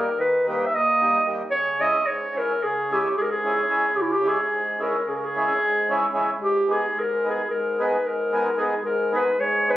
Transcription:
Already playing: A#4
0.17 D#3 B4
0.47 G3 A#3 D#4 G4 B4
0.66 E5
0.74 A#2 D#5
1.01 G3 A#3 D#4 G4
1.25 G3 A#3 D#4 G4
1.51 C#3 C#5
1.80 G#3 C#4 E4 G#4 D#5
2.05 G#2 C#5
2.34 G#3 C#4 E4 G#4 A#4
2.61 C#3 G#4
2.90 G#3 C#4 E4 G4 G#4
3.17 G#2 G#4
3.22 A#4
3.31 G#4
3.43 G#3 C#4 E4 G#4
3.68 G#3 C#4 E4 G#4
3.94 C#3 G4
4.02 E4
4.12 G4
4.23 G#3 C#4 E4 G#4
4.28 G#4
4.49 G#2
4.79 G#3 C#4 E4 G#4 A#4
5.05 C#3 G#4
5.16 A#4
5.24 G#4
5.35 G#3 C#4 E4 G#4
5.62 G#2
5.90 G#3 C#4 E4 G#4
6.13 G#3 C#4 E4 G#4
6.38 G#2 G4
6.68 G#3 B3 D#4 G#4
6.93 G#2
6.99 A#4
7.24 G#3 B3 D#4 G#4
7.29 G#4
7.48 G#2 A#4
7.78 G#3 B3 D#4 G#4 B4
8.05 G#2 A#4
8.32 G#3 B3 D#4 G#4
8.56 G#3 B3 D#4 G#4
8.82 G#2 A#4
9.12 G#3 B3 D#4 G#4 B4
9.38 G#2 C#5
9.68 G#3 B3 D#4 G#4 B4

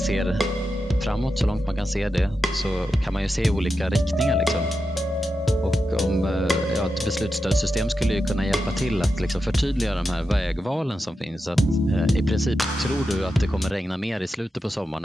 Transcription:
Already playing: G1 F#3 A3 B3 C#5 D5
0.39 B4, cross-stick
0.90 G1, kick
1.41 G1, kick
2.18 G1, kick
2.44 cross-stick
2.94 G1, kick
3.45 D2 E3 F#3 C#4, kick, closed hi-hat
3.70 closed hi-hat
3.95 D2 D5, kick, closed hi-hat
4.13 D#5
4.20 E5, closed hi-hat
4.47 cross-stick, closed hi-hat
4.71 closed hi-hat
4.96 C#5, closed hi-hat
5.23 closed hi-hat
5.47 D2 A4, kick, closed hi-hat
5.73 kick, closed hi-hat
5.99 E3 F#3 C#4 B4, closed hi-hat
6.42 C5
6.50 C#5, cross-stick, closed hi-hat
6.75 closed hi-hat
7.00 closed hi-hat
7.17 closed hi-hat
7.34 closed hi-hat
7.51 G1 D5, kick, closed hi-hat
7.77 closed hi-hat
8.02 G1 F#3 A3 B3, kick, closed hi-hat
8.27 closed hi-hat
8.53 cross-stick, closed hi-hat
8.78 closed hi-hat
9.04 G1, kick, closed hi-hat
9.30 closed hi-hat
9.54 G1, kick, closed hi-hat
9.80 closed hi-hat
10.05 closed hi-hat
10.31 G1, kick
11.56 D2 D3 F#3 A3, kick, closed hi-hat
11.61 C#4 D4
11.68 E4
12.09 D2, kick, closed hi-hat
12.60 clap, closed hi-hat
13.11 closed hi-hat
13.36 D2, kick
13.62 closed hi-hat

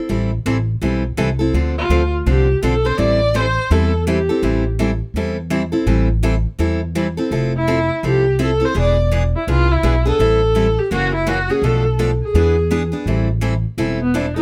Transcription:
0.09 A1 E3 G3 C4 E4 A4
0.46 A1 E3 G3 C4 E4 A4
0.82 B1 E3 G3 C4 E4 A4
1.17 C2 E3 G3 C4 E4 A4
1.39 C4 E4 A4
1.53 D2 D3 F3 C4 D4 A4
1.78 F4
1.89 D2 D3 F3 C4 D4 A4
2.26 C2 D3 F3 C4 D4 G4 A4
2.63 B1 D3 F3 C4 D4 A4
2.85 C4 D4 A4 C5
2.98 A1 E3 G3 C4 E4 A4 D5
3.34 E3 G3 C4 E4 A4 C5
3.70 E2 E3 G3 C4 E4 A4
4.07 E3 G3 C4 E4 G4 A4
4.29 C4 E4 A4
4.42 A1 E3 G3 C4 E4 A4
4.79 E3 G3 C4 E4 A4
5.14 E2 E3 G3 C4 E4 A4
5.50 E3 G3 C4 E4 A4
5.72 C4 E4 A4
5.86 A1 E3 G3 C4 E4 A4
6.23 E3 G3 C4 E4 A4
6.59 E2 E3 G3 C4 E4 A4
6.95 E3 G3 C4 E4 A4
7.17 C4 E4 A4
7.31 F1 F3 C4 E4 A4
7.57 E4
7.67 F3 C4 E4 A4
8.03 C2 F3 C4 E4 G4 A4
8.39 F3 C4 E4 A4
8.43 A4
8.60 C4 E4 A4
8.65 C5
8.74 E1 E3 B3 D4 G#4
8.80 D5
9.11 E3 B3 D4 G#4
9.36 E4
9.47 C2 E3 B3 D4 F4 G#4
9.71 E4
9.83 B1 E3 B3 D4 G#4
10.06 B3 D4 G#4 A4
10.19 A1 E3 G3 C4 E4 A4
10.55 E3 G3 C4 E4 A4
10.78 G4
10.91 F#1 C#3 E3 A#3 C#4 F#4
11.15 E4
11.27 C#3 E3 A#3 C#4 F#4
11.50 A#3 C#4 F#4 G#4
11.62 B1 B2 F3 A3 D4 A4
11.99 B2 F3 A3 D4 A4
12.23 G#4
12.34 E2 E3 B3 D4 G#4
12.71 E3 B3 D4 G#4
12.92 B3 D4 G#4
13.06 A1 E3 G3 C4 E4 A4
13.41 E3 G3 C4 E4 A4
13.78 E1 E3 G3 C4 E4 A4
14.02 B3
14.14 E3 G3 C4 D4 E4 A4
14.36 C4 D#4 E4 A4

